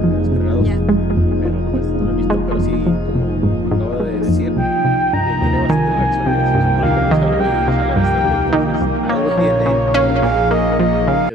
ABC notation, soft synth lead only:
X:1
M:4/4
L:1/8
Q:1/4=106
K:Fm
V:1 name="Soft synth lead"
z8 | z8 | g2 b2 a2 g2 | f e g f g3 z |
d3 f f e e f |]